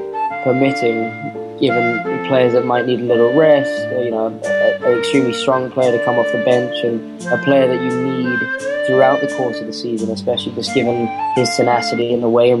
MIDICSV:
0, 0, Header, 1, 4, 480
1, 0, Start_track
1, 0, Key_signature, -1, "minor"
1, 0, Tempo, 692042
1, 197, Time_signature, 2, 2, 24, 8
1, 8336, End_track
2, 0, Start_track
2, 0, Title_t, "Quena"
2, 0, Program_c, 0, 77
2, 93, Note_on_c, 0, 81, 85
2, 197, Note_off_c, 0, 81, 0
2, 208, Note_on_c, 0, 77, 82
2, 895, Note_off_c, 0, 77, 0
2, 1166, Note_on_c, 0, 77, 91
2, 1385, Note_off_c, 0, 77, 0
2, 1418, Note_on_c, 0, 69, 75
2, 1860, Note_off_c, 0, 69, 0
2, 1899, Note_on_c, 0, 72, 76
2, 1950, Note_off_c, 0, 72, 0
2, 2134, Note_on_c, 0, 74, 79
2, 2817, Note_off_c, 0, 74, 0
2, 3079, Note_on_c, 0, 74, 91
2, 3301, Note_off_c, 0, 74, 0
2, 3337, Note_on_c, 0, 70, 84
2, 3779, Note_off_c, 0, 70, 0
2, 3824, Note_on_c, 0, 72, 79
2, 3866, Note_off_c, 0, 72, 0
2, 4011, Note_on_c, 0, 77, 61
2, 4065, Note_on_c, 0, 74, 94
2, 4075, Note_off_c, 0, 77, 0
2, 4770, Note_off_c, 0, 74, 0
2, 5026, Note_on_c, 0, 72, 78
2, 5235, Note_off_c, 0, 72, 0
2, 5248, Note_on_c, 0, 69, 81
2, 5694, Note_off_c, 0, 69, 0
2, 5715, Note_on_c, 0, 72, 85
2, 5939, Note_off_c, 0, 72, 0
2, 5954, Note_on_c, 0, 74, 85
2, 6648, Note_off_c, 0, 74, 0
2, 7402, Note_on_c, 0, 77, 75
2, 7512, Note_off_c, 0, 77, 0
2, 7529, Note_on_c, 0, 79, 78
2, 7762, Note_on_c, 0, 81, 79
2, 7772, Note_off_c, 0, 79, 0
2, 7882, Note_on_c, 0, 77, 76
2, 7892, Note_off_c, 0, 81, 0
2, 8336, Note_off_c, 0, 77, 0
2, 8336, End_track
3, 0, Start_track
3, 0, Title_t, "Nylon-string guitar"
3, 0, Program_c, 1, 24
3, 0, Note_on_c, 1, 50, 49
3, 0, Note_on_c, 1, 62, 42
3, 0, Note_on_c, 1, 67, 37
3, 0, Note_on_c, 1, 70, 51
3, 151, Note_off_c, 1, 67, 0
3, 152, Note_off_c, 1, 62, 0
3, 154, Note_off_c, 1, 70, 0
3, 186, Note_off_c, 1, 50, 0
3, 209, Note_on_c, 1, 50, 54
3, 443, Note_on_c, 1, 62, 42
3, 447, Note_on_c, 1, 69, 51
3, 448, Note_on_c, 1, 65, 40
3, 669, Note_off_c, 1, 50, 0
3, 686, Note_on_c, 1, 45, 51
3, 825, Note_off_c, 1, 62, 0
3, 826, Note_off_c, 1, 65, 0
3, 827, Note_off_c, 1, 69, 0
3, 926, Note_on_c, 1, 62, 41
3, 930, Note_on_c, 1, 65, 41
3, 936, Note_on_c, 1, 69, 50
3, 1115, Note_off_c, 1, 62, 0
3, 1116, Note_off_c, 1, 65, 0
3, 1120, Note_off_c, 1, 69, 0
3, 1147, Note_off_c, 1, 45, 0
3, 1172, Note_on_c, 1, 53, 63
3, 1417, Note_on_c, 1, 60, 45
3, 1421, Note_on_c, 1, 69, 46
3, 1425, Note_on_c, 1, 65, 38
3, 1630, Note_off_c, 1, 53, 0
3, 1662, Note_on_c, 1, 48, 50
3, 1793, Note_off_c, 1, 60, 0
3, 1795, Note_off_c, 1, 69, 0
3, 1797, Note_off_c, 1, 65, 0
3, 1899, Note_on_c, 1, 60, 45
3, 1904, Note_on_c, 1, 65, 38
3, 1905, Note_on_c, 1, 69, 42
3, 2083, Note_off_c, 1, 60, 0
3, 2084, Note_off_c, 1, 69, 0
3, 2085, Note_off_c, 1, 65, 0
3, 2115, Note_off_c, 1, 48, 0
3, 2146, Note_on_c, 1, 50, 55
3, 2375, Note_on_c, 1, 62, 43
3, 2379, Note_on_c, 1, 69, 44
3, 2380, Note_on_c, 1, 65, 42
3, 2597, Note_off_c, 1, 50, 0
3, 2611, Note_on_c, 1, 45, 54
3, 2752, Note_off_c, 1, 62, 0
3, 2753, Note_off_c, 1, 69, 0
3, 2755, Note_off_c, 1, 65, 0
3, 2849, Note_on_c, 1, 62, 43
3, 2850, Note_on_c, 1, 65, 40
3, 2853, Note_on_c, 1, 69, 43
3, 3036, Note_off_c, 1, 65, 0
3, 3037, Note_off_c, 1, 62, 0
3, 3037, Note_off_c, 1, 69, 0
3, 3070, Note_off_c, 1, 45, 0
3, 3091, Note_on_c, 1, 43, 57
3, 3326, Note_on_c, 1, 50, 47
3, 3554, Note_off_c, 1, 50, 0
3, 3558, Note_on_c, 1, 58, 49
3, 3790, Note_off_c, 1, 58, 0
3, 3807, Note_on_c, 1, 50, 50
3, 4016, Note_off_c, 1, 43, 0
3, 4035, Note_off_c, 1, 50, 0
3, 4042, Note_on_c, 1, 50, 62
3, 4276, Note_on_c, 1, 57, 50
3, 4509, Note_off_c, 1, 57, 0
3, 4519, Note_on_c, 1, 65, 50
3, 4750, Note_off_c, 1, 65, 0
3, 4764, Note_on_c, 1, 57, 51
3, 4971, Note_off_c, 1, 50, 0
3, 4993, Note_off_c, 1, 57, 0
3, 4994, Note_on_c, 1, 53, 59
3, 5237, Note_on_c, 1, 60, 45
3, 5469, Note_off_c, 1, 60, 0
3, 5472, Note_off_c, 1, 53, 0
3, 5480, Note_on_c, 1, 53, 48
3, 5708, Note_on_c, 1, 60, 49
3, 5711, Note_off_c, 1, 53, 0
3, 5945, Note_off_c, 1, 60, 0
3, 5961, Note_on_c, 1, 50, 62
3, 6206, Note_on_c, 1, 57, 50
3, 6434, Note_off_c, 1, 57, 0
3, 6448, Note_on_c, 1, 62, 47
3, 6675, Note_off_c, 1, 62, 0
3, 6683, Note_on_c, 1, 57, 46
3, 6892, Note_off_c, 1, 50, 0
3, 6913, Note_off_c, 1, 57, 0
3, 6926, Note_on_c, 1, 43, 55
3, 7159, Note_on_c, 1, 50, 48
3, 7392, Note_off_c, 1, 50, 0
3, 7402, Note_on_c, 1, 58, 42
3, 7631, Note_on_c, 1, 50, 52
3, 7633, Note_off_c, 1, 58, 0
3, 7855, Note_off_c, 1, 43, 0
3, 7868, Note_off_c, 1, 50, 0
3, 7879, Note_on_c, 1, 50, 60
3, 8125, Note_on_c, 1, 57, 46
3, 8336, Note_off_c, 1, 50, 0
3, 8336, Note_off_c, 1, 57, 0
3, 8336, End_track
4, 0, Start_track
4, 0, Title_t, "Drums"
4, 3079, Note_on_c, 9, 82, 92
4, 3148, Note_off_c, 9, 82, 0
4, 3557, Note_on_c, 9, 82, 86
4, 3626, Note_off_c, 9, 82, 0
4, 4040, Note_on_c, 9, 82, 81
4, 4109, Note_off_c, 9, 82, 0
4, 4518, Note_on_c, 9, 82, 73
4, 4587, Note_off_c, 9, 82, 0
4, 4995, Note_on_c, 9, 82, 80
4, 5064, Note_off_c, 9, 82, 0
4, 5481, Note_on_c, 9, 82, 85
4, 5551, Note_off_c, 9, 82, 0
4, 5961, Note_on_c, 9, 82, 84
4, 6030, Note_off_c, 9, 82, 0
4, 6442, Note_on_c, 9, 82, 91
4, 6511, Note_off_c, 9, 82, 0
4, 6920, Note_on_c, 9, 82, 81
4, 6989, Note_off_c, 9, 82, 0
4, 7402, Note_on_c, 9, 82, 95
4, 7471, Note_off_c, 9, 82, 0
4, 7880, Note_on_c, 9, 82, 90
4, 7949, Note_off_c, 9, 82, 0
4, 8336, End_track
0, 0, End_of_file